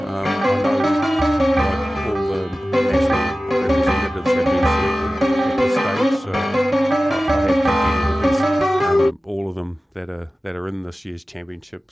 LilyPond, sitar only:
\new Staff \with { instrumentName = "Sitar" } { \time 4/4 \key g \major \tempo 4 = 158 << { r1 | r4 g'8 g'8 g'8 g'8 r4 | r8 g'8 r4. g'8 r4 | g'8 g'8 g'8 r8 g'8 r4. |
r1 | r8 g'8 r2. | } \\ { r8 g8 b8 c'8 d'8 ees'8 d'8 c'8 | aes4. r4. b8 c'8 | aes8 r8 b8 c'8 aes8 r8 b8 c'8 | aes4. c'4 b8 aes8 c'8 |
r8 g8 b8 c'8 d'8 ees'8 d'8 c'8 | aes4. c'8 d'8 fis'8 g'8 c'8 | } >> }